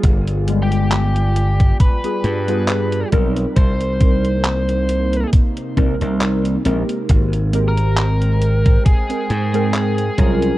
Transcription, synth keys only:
X:1
M:4/4
L:1/16
Q:"Swing 16ths" 1/4=68
K:Ab
V:1 name="Synth keys"
[G,=B,FA]2 [G,A,B,F]6- [G,A,B,F] [G,B,FA]2 [G,B,FA]3 [G,CE_B]2- | [G,CEB]2 [G,CEB]8 [G,CEB] [G,CEB]3 [A,CGB]2- | [A,CGB]2 [A,CGB]6- [A,CGB] [A,CBg]2 [A,CBg]3 [_G,DFB]2 |]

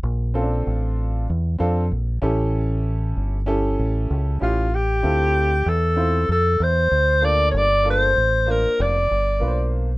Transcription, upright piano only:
X:1
M:4/4
L:1/16
Q:"Swing 16ths" 1/4=96
K:Dm
V:1 name="Upright piano"
z2 [C^CDFA]6 z2 [=CDFA]2 z2 [^CEGA]2- | [^CEGA]4- [CEGA] z [CEGA]6 [CEFG]2 z2 | [CEFA]2 z4 [CEFc]2 z6 [B,DFA]2 | z2 [B,DFA]2 z2 [B,DFc]2 z4 [B,DF=Bc]2 z2 |]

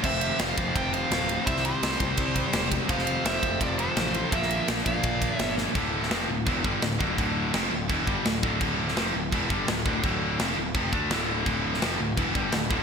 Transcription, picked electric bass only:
X:1
M:4/4
L:1/8
Q:1/4=168
K:Dm
V:1 name="Picked electric bass" clef=bass
F,,,2 F,,, F,,, F,,,2 D,,,2 | C,,2 C,, C,, C,,2 E,,,2 | F,,,2 F,,, F,,, F,,,2 A,,,2 | B,,,2 B,,, B,,, B,,,2 G,,,2 |
D,,,2 F,,, D,,, E,,, G,,, D,,, D,,, | D,,,2 F,,, D,,, E,,, G,,, D,,, D,,, | D,,,2 F,,, D,,, E,,, G,,, D,,, D,,, | D,,,2 F,,, D,,, F,,, D,, D,,,2 |
D,,,2 F,,, D,,, E,,, G,,, D,,, D,,, |]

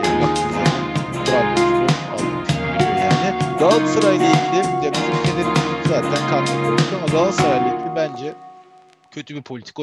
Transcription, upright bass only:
X:1
M:4/4
L:1/16
Q:"Swing 16ths" 1/4=98
K:Ebdor
V:1 name="Upright bass" clef=bass
E,,6 C,,6 z2 C,, z | E,,6 D,,6 z2 D,, z | E,,6 D,,6 z2 D,, z | E,,2 z12 z2 |]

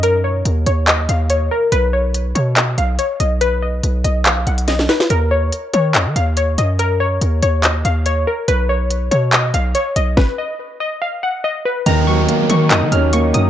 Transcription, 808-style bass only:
X:1
M:4/4
L:1/16
Q:1/4=142
K:Ebm
V:1 name="808-style bass" clef=bass
G,,4 E,,2 E,,4 E,,4 z2 | =B,,,6 =B,,4 B,,,2 z2 B,,,2- | =B,,,4 B,,,2 B,,,4 B,,,4 z2 | E,,4 z2 E,2 F,, E, E,,4 G,,2- |
G,,4 E,,2 E,,4 E,,4 z2 | =B,,,6 =B,,4 B,,,2 z2 B,,,2 | z16 | E,,4 z2 E,2 F,, E, E,,4 G,,2 |]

